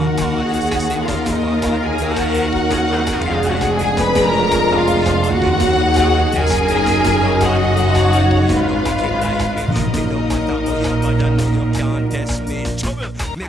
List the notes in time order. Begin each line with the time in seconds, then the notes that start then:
Already playing: D#2 D#3 A#3 D#4 F#4 A#4 F#5
0.47 G#4
1.02 F4 A#4 F5
1.29 D#4 D#5
1.56 F4 F5
1.83 G#4 G#5
2.11 F#4 F#5
3.19 F1 F2 G#3 D4 F4 G#4 F5
3.45 F#4 F#5
3.73 G#4 G#5
3.99 B4 B5
4.25 F4 A#4 A#5
4.78 F4 F5
5.31 D#2 F#3 D#4 F#4 F#5
5.86 G#4
6.38 F#1 F#2 G#4 A#4 G#5
7.43 F#4 D#5 F#5
7.98 C#5
8.53 G#1 G#2 F4 B4 F5
9.68 A#1 A#2 F#3 D#4 A#4 D#5
12.06 F3 D4
13.21 D#2 D#3 G3 C#4 A#4 A#5